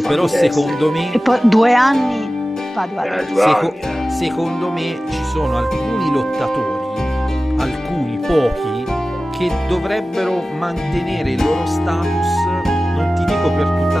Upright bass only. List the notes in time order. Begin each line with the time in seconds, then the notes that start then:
3.83 C2
5.09 C2
5.72 C2
6.98 C2
7.61 G1
8.88 B1
9.51 C2
10.77 D3
10.93 C3
11.08 A#2
11.24 G2
11.40 F2
12.65 F2
13.28 F2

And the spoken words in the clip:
però secondo me E poi due anni... Vadi, vadi. Eh, due Seco- anni, eh. Secondo me ci sono alcuni lottatori, alcuni pochi, che dovrebbero mantenere il loro status, non ti dico per tutta